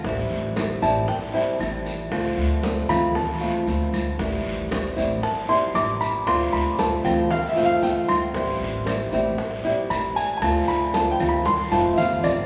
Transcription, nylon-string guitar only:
X:1
M:4/4
L:1/8
Q:1/4=116
K:Am
V:1 name="Nylon-string guitar"
[E,G,CE]2 [E,G,CE] [G,CE] z [G,CE] [E,G,CE]2 | [D,A,CF]2 [D,A,CF] [A,CF] z [A,CF] [D,A,CF]2 | [E,G,CE]2 [E,G,CE] [G,CE] z [G,CE] [E,G,CE]2 | [D,A,CF]2 [D,A,CF] [A,CF] z [A,CF] [D,A,CF]2 |
[E,G,CE]2 [E,G,CE] [G,CE] z [G,CE] [E,G,CE]2 | [D,A,CF]2 [D,A,CF] [A,CF] z [A,CF] [D,A,CF]2 |]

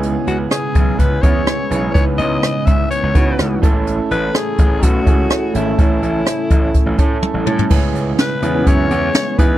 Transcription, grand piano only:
X:1
M:4/4
L:1/16
Q:1/4=125
K:C#m
V:1 name="Grand piano"
[B,CEG]4- [B,CEG] z4 z [B,CEG]4 [B,CEG]2 | [B,CDEB]6- [B,CDEB] z3 [B,CDEF]4 [A,CEA]2- | [A,CEA]4- [A,CEA] z4 z [A,CEG]4 [A,CEA]2 | [A,CEA]6- [A,CEA] z3 [A,CEA]4 [A,CEA]2 |
[B,CEG]6 [B,CEG] [B,CEG]6- [B,CEG] [B,DEG]2 |]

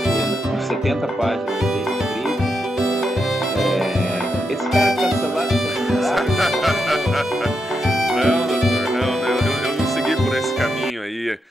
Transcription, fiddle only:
X:1
M:4/4
L:1/8
Q:"Swing" 1/4=154
K:Em
V:1 name="Fiddle"
e2 z4 z A | B B A B G B e B | c e c d e3 z | [K:G] g f e e d A B2 |
d c d2 B2 A2 | g f e e d A B2 | d e e2 c2 d2 |]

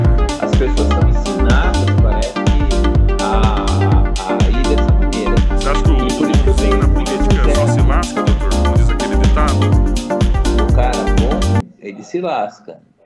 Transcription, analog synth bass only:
X:1
M:4/4
L:1/16
Q:"Swing 16ths" 1/4=124
K:Bbmix
V:1 name="Analog synth bass" clef=bass
B,, B,,, z2 F,,,2 D,,2 B,, z2 B,,,3 G,,2- | G,, G,,, z2 D,,,2 B,,,2 G,, z2 G,,,3 G,,2- | G,, G,,, z2 D,,,2 B,,,2 z3 D,,,4- D,,, | z F,,, z2 C,,2 A,,,2 F,, z2 F,,,3 B,,2- |
B,, B,,, z2 F,,,2 D,,2 B,, z2 B,,,3 G,,2- | G,, G,,, z2 D,,,2 B,,,2 G,, z2 G,,,3 G,,2 |]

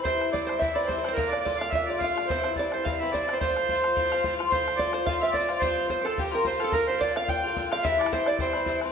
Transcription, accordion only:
X:1
M:4/4
L:1/16
Q:"Swing" 1/4=216
K:F
V:1 name="Accordion"
c4 d2 c2 e2 d2 c4 | B2 d2 d2 f2 e2 d2 f4 | c4 d2 c2 f2 e2 d3 c | c12- c2 z2 |
c4 d2 c2 f2 e2 d4 | c4 c2 A2 G2 B2 c2 A2 | B2 c2 d2 f2 g6 f2 | e2 d2 c2 d2 c6 z2 |]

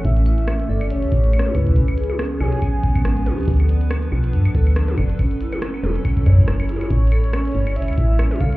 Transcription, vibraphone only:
X:1
M:4/4
L:1/16
Q:"Swing 16ths" 1/4=140
K:Aphr
V:1 name="Vibraphone"
^C z E z C z A z C A ^c z C z E z | ^C z ^G z C G ^c z C z C C ^G, C =G C | D A d z D z F z D z A z D A d z | ^C z E z C z A z C A ^c z C z E z |
^C z A z C A ^c z C z E z C z A z |]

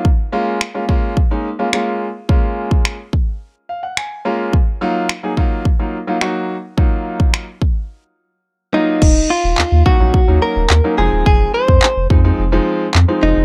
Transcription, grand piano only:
X:1
M:4/4
L:1/16
Q:1/4=107
K:Ebdor
V:1 name="Grand piano"
z2 [A,B,DF]2 z [A,B,DF] [A,B,DF]2 z [A,B,DE] z [A,B,DF] [A,B,DF]2 z2 | [A,B,DF]4- [A,B,DF] z4 z f g a2 [A,B,DFb]2 | z2 [G,B,EF]2 z [G,B,EA] [G,B,EF]2 z [G,B,EF] z [G,B,EF] [G,B,EG]2 z2 | [G,B,EF]4- [G,B,EF] z8 z [G,B,EF]2 |
z6 [G,B,DE] [G,B,DE] z [G,B,DE]2 z2 [G,B,DE] [F,A,CE]2- | [F,A,CE]4 z2 [F,A,CE] [F,A,CE] z [F,A,CE]2 z2 [F,A,CE]3 |]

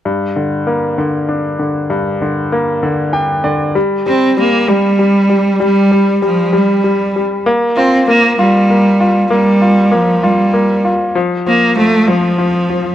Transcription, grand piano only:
X:1
M:6/8
L:1/8
Q:3/8=65
K:Gm
V:1 name="Grand piano" clef=bass
G,, D, B, D, D D, | G,, D, B, D, [Dg] [D,d] | G, G, G, G, G, G, | G, G, G, G, G, G, |
B, F B, F B, F | B, F B, F B, F | F, F, F, F, F, F, |]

